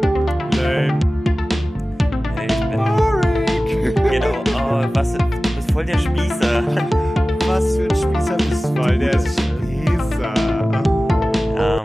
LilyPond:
<<
  \new Staff \with { instrumentName = "Soft synth lead" } { \time 4/4 \key d \minor \tempo 4 = 122 g'8 f'2 r4. | r4 e'4 a'4 a'4 | g'8 f'2 r4. | r4 f'4 a'4 a'4 |
g'8 f'2 r4. | r4 e'4 g'8 a'4 bes'8 | }
  \new Staff \with { instrumentName = "Synth arpeggio sound" } { \time 4/4 \key d \minor d'16 c'16 d'16 e'8 f'8 g'8 r16 f'16 a'8 r8. | d'16 c'16 d'16 e'8 f'8 g'8 r16 f'16 a'8 r8. | d'16 c'16 d'16 e'8 f'8 g'8 r16 f'16 a'8 r8. | d'16 c'16 d'16 e'8 f'8 g'8 r16 f'16 a'8 r8. |
d'16 c'16 d'16 e'8 f'8 g'8 r16 f'16 a'8 r8. | d'16 c'16 d'16 e'8 f'8 g'8 r16 f'16 a'8 r8. | }
  \new Staff \with { instrumentName = "Analog synth pad" } { \time 4/4 \key d \minor << { <a f'>1 | <a e'>1 | <bes f'>1 | <a f'>1~ |
<a f'>1 | <a e'>1 | } \\ { <d f>1 | <c e>1 | <d f>1~ | <d f>1~ |
<d f>1 | <c e>1 | } >> }
  \new Staff \with { instrumentName = "FM bass" } { \clef bass \time 4/4 \key d \minor d,4 d,8 d8 d,8 d,8 d,8 g,,8 | a,,4 a,,8 a,8 a,,8 a,,8 a,,8 a,,8 | bes,,4 bes,,8 bes,8 bes,,8 bes,,8 bes,,8 c,8 | d,4 d,8 d8 d,8 d,8 d,8 c,8 |
d,4 d,8 d8 d,8 d,8 d,8 g,,8 | a,,4 a,,8 a,8 a,,8 a,,8 a,,8 g,,8 | }
  \new DrumStaff \with { instrumentName = "Drums" } \drummode { \time 4/4 bd4 sn4 bd8 bd8 sn4 | bd4 sn4 bd8 bd8 sn4 | bd4 sn4 bd8 bd8 sn8 bd8 | bd4 sn4 bd8 bd8 sn4 |
bd4 sn4 bd8 bd8 sn4 | bd4 sn4 bd8 bd8 sn4 | }
>>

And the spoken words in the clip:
Lame. Nee, ich bin. Boring! Genau, oh, was, du bist voll der Spießer. Was für ein Spießer bist war du der denn? Spießer. Ah. Ja,